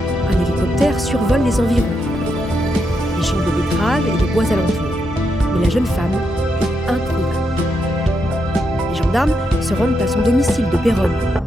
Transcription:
0.00 0.28 E1 medium
0.00 1.77 E2 medium
0.00 1.73 B2 medium
0.00 1.77 B2 medium
0.00 1.74 E3 medium
0.00 1.76 E3 medium
0.00 1.77 G3 medium
0.00 0.08 B3 medium
0.00 1.78 B3 loud
0.00 1.25 E4 medium
0.00 0.33 G4 medium
0.00 1.74 G4 medium
0.00 1.78 G4 loud
0.00 1.74 B4 medium
0.00 1.74 E5 medium
0.00 1.74 B5 medium
0.08 0.55 B3 medium
0.08 shaker soft
0.32 1.25 E1 loud
0.32 0.80 G4 medium
0.32 kick medium
0.32 ride medium
0.57 1.04 B3 soft
0.57 shaker soft
0.80 1.75 G4 medium
0.80 1.26 G5 medium
0.80 snare loud
0.80 ride medium
0.80 shaker medium
1.05 1.52 B3 medium
1.05 shaker soft
1.29 1.78 F#1 loud
1.29 1.76 E4 soft
1.29 1.75 D5 medium
1.29 kick medium
1.29 ride medium
1.53 1.77 B3 medium
1.53 kick medium
1.53 shaker soft
1.77 2.46 E1 loud
1.77 2.73 E3 medium
1.77 3.70 E3 medium
1.77 2.73 A3 medium
1.77 2.74 D4 loud
1.77 2.75 E4 loud
1.77 5.61 A4 medium
1.77 5.61 D5 medium
1.77 11.39 E5 medium
1.77 5.61 D6 medium
1.77 kick loud
1.77 ride medium
1.77 shaker medium
2.02 2.49 D4 soft
2.02 shaker soft
2.26 2.73 A4 medium
2.26 ride medium
2.26 shaker soft
2.50 3.19 E1 loud
2.50 2.97 D4 medium
2.50 shaker soft
2.73 3.70 E3 medium
2.73 3.70 A3 medium
2.73 3.71 D4 medium
2.73 3.72 E4 medium
2.73 4.18 A4 medium
2.73 snare loud
2.73 ride medium
2.73 shaker medium
2.99 3.45 D4 medium
2.99 shaker soft
3.23 4.15 E1 loud
3.23 5.12 E4 medium
3.23 ride medium
3.47 3.94 D4 soft
3.47 shaker soft
3.71 5.20 E3 loud
3.71 5.61 E3 medium
3.71 5.16 A3 medium
3.71 5.16 D4 medium
3.71 5.15 E4 medium
3.71 ride medium
3.71 shaker medium
3.95 4.42 D4 medium
3.95 shaker soft
4.19 5.12 E1 medium
4.19 4.67 A4 medium
4.19 kick medium
4.19 ride medium
4.44 4.91 D4 medium
4.44 shaker soft
4.67 5.62 A4 medium
4.67 snare loud
4.67 ride medium
4.67 shaker medium
4.92 5.39 D4 medium
4.92 shaker soft
5.16 5.61 F#1 medium
5.16 5.65 A3 soft
5.16 5.65 D4 medium
5.16 5.64 E4 medium
5.16 5.63 E4 medium
5.16 ride medium
5.40 5.64 D4 medium
5.40 kick medium
5.40 shaker medium
5.63 6.33 E1 loud
5.63 6.60 E3 medium
5.63 7.57 E3 medium
5.63 6.62 G3 medium
5.63 6.62 C4 medium
5.63 6.63 E4 loud
5.63 9.47 C5 medium
5.63 11.39 G5 medium
5.63 11.39 E6 medium
5.63 kick loud
5.63 ride medium
5.63 shaker medium
5.89 6.36 C4 soft
5.89 shaker medium
6.13 6.60 G4 medium
6.13 ride medium
6.13 shaker soft
6.37 7.06 E1 medium
6.37 6.84 C4 soft
6.37 shaker soft
6.61 7.56 E3 medium
6.61 7.58 G3 medium
6.61 7.59 C4 medium
6.61 7.61 E4 medium
6.61 8.05 G4 medium
6.61 snare loud
6.61 ride medium
6.61 shaker medium
6.86 7.33 C4 medium
6.86 shaker soft
7.09 8.02 E1 medium
7.09 8.99 E4 medium
7.09 ride medium
7.33 7.81 C4 medium
7.33 shaker soft
7.57 9.52 E3 medium
7.57 9.48 E3 medium
7.57 9.52 G3 loud
7.57 9.52 C4 medium
7.57 ride medium
7.57 shaker medium
7.61 9.53 E4 loud
7.82 8.29 C4 medium
7.82 shaker soft
8.06 8.99 E1 medium
8.06 8.54 G4 soft
8.06 8.29 D5 medium
8.06 kick medium
8.06 ride medium
8.31 8.77 C4 soft
8.31 8.53 E5 medium
8.31 shaker soft
8.55 9.49 G4 medium
8.55 8.77 G5 medium
8.55 snare medium
8.55 ride medium
8.55 shaker medium
8.79 9.26 C4 soft
8.79 9.48 B5 medium
8.79 shaker soft
9.03 9.48 F#1 medium
9.03 9.50 E4 soft
9.03 kick medium
9.03 ride medium
9.27 9.51 C4 soft
9.27 kick medium
9.27 shaker soft
9.51 10.20 E1 medium
9.51 10.48 E2 medium
9.51 10.48 B2 medium
9.51 11.39 E3 medium
9.51 10.48 E3 medium
9.51 10.48 G3 medium
9.51 10.49 B3 medium
9.51 10.50 E4 medium
9.51 11.39 B4 medium
9.51 kick loud
9.51 ride medium
9.51 shaker medium
9.76 10.23 B3 soft
9.76 shaker soft
9.99 10.47 B4 soft
9.99 ride medium
9.99 shaker soft
10.24 10.93 E1 medium
10.24 10.70 B3 medium
10.24 shaker soft
10.48 11.39 E3 medium
10.48 11.39 G3 medium
10.48 11.39 B3 medium
10.48 11.39 E4 medium
10.48 11.39 B4 medium
10.48 snare loud
10.48 ride medium
10.48 shaker medium
10.72 11.19 B3 medium
10.72 shaker soft
10.96 11.39 E1 loud
10.96 11.39 G4 medium
10.96 ride medium
11.20 11.39 B3 medium
11.20 shaker soft

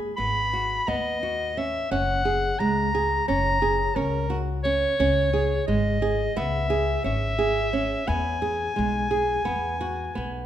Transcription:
0.00 0.13 G#4 medium
0.17 0.78 G#1 medium
0.17 0.47 B3 medium
0.17 0.90 B5 loud
0.53 0.83 F#4 medium
0.88 1.77 D#2 medium
0.88 1.17 B3 medium
0.88 1.60 D#5 medium
1.23 1.52 F#4 medium
1.57 1.86 C#4 medium
1.57 1.91 E5 medium
1.91 2.50 F#1 medium
1.91 2.21 C#4 medium
1.91 2.61 F#5 medium
2.25 2.55 G#4 medium
2.59 3.18 C#2 medium
2.59 2.89 G#3 medium
2.59 3.27 A#5 medium
2.95 3.23 G#4 medium
3.28 3.87 F#1 medium
3.28 3.57 C#4 medium
3.28 3.97 A#5 loud
3.62 3.91 G#4 medium
3.96 4.84 C#2 medium
3.96 4.25 C#4 medium
3.96 4.38 A#4 medium
4.30 4.59 F#4 medium
4.63 4.94 C#4 medium
4.63 5.63 C#5 medium
4.99 5.58 C#2 medium
4.99 5.29 C#4 medium
5.33 5.63 G#4 medium
5.67 6.27 G#1 medium
5.67 5.97 G#3 medium
5.67 6.39 D#5 medium
6.02 6.31 G#4 medium
6.36 6.95 C#2 medium
6.36 6.65 B3 medium
6.36 7.05 E5 medium
6.70 6.99 G#4 medium
7.04 7.94 G#1 medium
7.04 7.34 C#4 medium
7.04 8.09 E5 loud
7.39 7.68 G#4 medium
7.73 8.03 C#4 medium
8.08 8.68 E2 medium
8.08 8.37 B3 medium
8.08 10.45 G#5 medium
8.42 8.72 G#4 medium
8.76 9.37 B1 medium
8.76 9.06 G#3 medium
9.11 9.41 G#4 medium
9.45 10.07 E2 medium
9.45 9.75 B3 medium
9.81 10.11 F#4 medium
10.15 10.45 B1 medium
10.15 10.45 B3 medium

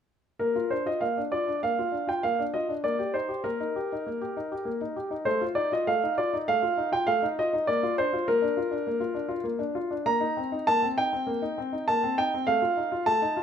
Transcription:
0.40 0.55 A#3 soft
0.40 0.71 A#4 medium
0.56 0.72 F4 soft
0.71 0.87 D4 soft
0.71 0.86 C5 medium
0.86 1.02 F4 soft
0.86 1.02 D#5 medium
1.01 1.16 A#3 soft
1.01 1.19 F5 medium
1.17 1.33 D4 soft
1.32 1.48 F4 soft
1.32 1.59 D5 medium
1.47 1.63 D4 soft
1.63 1.78 A#3 soft
1.63 2.08 F5 medium
1.79 1.94 F4 soft
1.92 2.08 D4 soft
2.07 2.24 F4 soft
2.07 2.24 G5 medium
2.23 2.38 A#3 soft
2.23 2.41 F5 medium
2.39 2.55 D4 soft
2.54 2.70 F4 soft
2.54 2.72 D#5 medium
2.69 2.84 D4 soft
2.84 2.99 A#3 soft
2.84 3.14 D5 medium
2.99 3.15 G4 soft
3.14 3.30 D#4 soft
3.14 3.45 C5 medium
3.29 3.45 G4 soft
3.44 3.60 A#3 soft
3.44 5.21 A#4 medium
3.60 3.76 D#4 soft
3.76 3.92 G4 soft
3.92 4.07 D#4 soft
4.06 4.21 A#3 soft
4.22 4.37 G4 soft
4.37 4.52 D#4 soft
4.52 4.67 G4 soft
4.65 4.80 A#3 soft
4.81 4.97 D#4 soft
4.96 5.12 G4 soft
5.11 5.26 D#4 soft
5.25 5.41 A3 soft
5.25 5.44 C5 medium
5.41 5.57 F4 soft
5.55 5.72 D#4 soft
5.55 5.71 D5 medium
5.72 5.88 F4 soft
5.72 5.87 D#5 medium
5.87 6.02 A3 soft
5.87 6.14 F5 medium
6.04 6.18 D#4 soft
6.18 6.33 F4 soft
6.18 6.36 D5 medium
6.33 6.48 D#4 soft
6.48 6.62 A3 soft
6.48 6.88 F5 medium
6.63 6.78 F4 soft
6.78 6.93 D#4 soft
6.92 7.08 F4 soft
6.92 7.07 G5 medium
7.07 7.22 A3 soft
7.07 7.25 F5 medium
7.22 7.38 D#4 soft
7.39 7.54 F4 soft
7.39 7.68 D#5 medium
7.53 7.68 D#4 soft
7.67 7.82 A#3 medium
7.67 7.94 D5 medium
7.83 7.98 F4 soft
7.98 8.14 D4 soft
7.98 8.27 C5 medium
8.13 8.28 F4 soft
8.28 8.42 A#3 soft
8.28 9.36 A#4 medium
8.42 8.57 D4 soft
8.57 8.72 F4 soft
8.71 8.86 D4 soft
8.87 9.00 A#3 soft
9.00 9.16 F4 soft
9.15 9.30 D4 soft
9.28 9.45 F4 soft
9.44 9.59 A#3 soft
9.59 9.76 D4 soft
9.75 9.92 F4 soft
9.91 10.07 D4 soft
10.06 10.22 A#3 medium
10.06 10.63 A#5 medium
10.20 10.38 D#4 soft
10.37 10.53 C4 soft
10.52 10.68 D#4 soft
10.67 10.82 A#3 soft
10.67 10.85 A5 medium
10.82 10.98 C4 soft
10.98 11.13 D#4 soft
10.98 11.83 G5 medium
11.13 11.28 C4 soft
11.27 11.41 A#3 soft
11.42 11.58 D#4 soft
11.58 11.73 C4 soft
11.73 11.88 D#4 soft
11.88 12.02 A#3 soft
11.88 12.17 A5 medium
12.03 12.19 C4 soft
12.18 12.34 D#4 soft
12.18 12.45 G5 medium
12.34 12.48 C4 soft
12.47 12.62 A3 soft
12.47 13.03 F5 medium
12.62 12.78 F4 soft
12.77 12.93 D#4 soft
12.92 13.08 F4 soft
13.06 13.21 A3 soft
13.06 13.43 A5 medium
13.22 13.38 D#4 soft
13.37 13.43 F4 soft

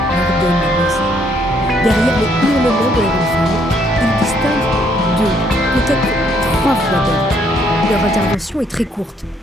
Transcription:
0.00 1.87 C5 medium
0.00 0.10 D5 loud
0.00 1.87 C6 medium
0.08 0.40 F2 medium
0.08 1.89 F3 medium
0.08 1.90 G3 medium
0.08 1.90 C4 medium
0.08 1.88 G4 medium
0.08 0.60 C5 loud
0.08 1.88 F5 medium
0.13 1.90 F4 medium
0.48 0.58 F3 medium
0.61 1.35 C5 medium
0.74 0.84 F2 medium
1.00 1.20 G2 medium
1.50 1.80 B1 medium
1.69 2.15 B4 medium
1.90 2.20 E2 loud
1.90 3.70 E2 medium
1.90 3.69 B2 medium
1.90 3.70 E3 medium
1.90 3.70 G#3 medium
1.90 3.71 B3 medium
1.90 3.72 E4 loud
1.90 3.70 G#4 medium
1.90 3.70 B4 medium
1.90 8.35 E5 medium
1.90 3.70 B5 medium
1.90 kick loud
1.90 closed hi-hat medium
1.90 shaker medium
2.04 shaker soft
2.16 2.71 E5 loud
2.16 kick medium
2.16 closed hi-hat medium
2.29 2.39 E3 medium
2.43 snare loud
2.43 closed hi-hat medium
2.43 shaker soft
2.56 2.65 E2 medium
2.69 2.94 D5 loud
2.69 closed hi-hat medium
2.81 3.00 G#2 medium
2.81 shaker medium
2.94 3.68 E5 loud
2.94 kick loud
2.94 closed hi-hat medium
3.21 closed hi-hat medium
3.33 3.62 E2 medium
3.45 closed hi-hat medium
3.45 shaker soft
3.58 shaker soft
3.69 4.00 A1 medium
3.69 5.49 A2 medium
3.69 5.51 E3 loud
3.69 5.50 A3 medium
3.69 5.50 C4 medium
3.69 5.53 E4 medium
3.69 7.28 G4 medium
3.69 7.28 C5 medium
3.69 3.99 E5 loud
3.69 5.50 A5 medium
3.69 kick loud
3.69 closed hi-hat medium
3.69 shaker medium
3.84 shaker soft
3.96 4.23 D5 medium
3.96 kick medium
3.96 closed hi-hat medium
4.09 4.19 A2 medium
4.21 5.22 C5 medium
4.21 snare loud
4.21 closed hi-hat medium
4.21 shaker soft
4.35 4.45 A1 medium
4.47 snare soft
4.47 closed hi-hat medium
4.60 4.80 C2 medium
4.60 shaker medium
4.72 kick medium
4.72 snare soft
4.72 closed hi-hat medium
4.98 snare soft
4.98 closed hi-hat medium
5.12 5.42 A1 medium
5.25 snare soft
5.25 closed hi-hat medium
5.39 shaker soft
5.50 5.80 C2 medium
5.50 7.30 C3 medium
5.50 7.32 E3 loud
5.50 7.30 G3 loud
5.50 7.30 C4 medium
5.50 7.33 E4 loud
5.50 5.98 C5 loud
5.50 7.30 C6 medium
5.50 kick loud
5.50 closed hi-hat medium
5.50 shaker medium
5.64 shaker soft
5.77 kick medium
5.77 snare soft
5.77 closed hi-hat medium
5.89 5.99 C3 medium
6.03 6.55 C5 loud
6.03 snare loud
6.03 closed hi-hat medium
6.03 shaker soft
6.15 6.25 C2 medium
6.28 closed hi-hat medium
6.41 6.61 E2 medium
6.41 shaker medium
6.54 6.79 A4 loud
6.54 kick loud
6.54 closed hi-hat medium
6.80 7.28 G4 medium
6.80 closed hi-hat medium
6.94 7.23 C2 medium
7.05 closed hi-hat medium
7.05 shaker soft
7.19 shaker soft
7.30 7.60 E2 medium
7.30 8.35 E2 medium
7.30 8.35 B2 medium
7.30 8.35 E3 medium
7.30 8.35 G#3 medium
7.30 8.35 B3 medium
7.30 8.35 E4 loud
7.30 8.35 G#4 medium
7.30 8.35 B4 medium
7.30 8.35 B5 medium
7.30 kick loud
7.30 closed hi-hat medium
7.30 shaker medium
7.56 kick medium
7.56 closed hi-hat medium
7.56 shaker soft
7.70 7.80 E3 medium
7.83 snare loud
7.83 closed hi-hat medium
7.96 8.05 E2 medium
7.96 shaker soft
8.08 closed hi-hat medium
8.08 shaker soft
8.20 8.35 G#2 medium
8.20 shaker medium

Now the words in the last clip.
leur donnent la nausée. Derrière les hurlements de la jeune femme, ils distinguent deux, peut-être trois voix d'hommes. Leur intervention est très courte,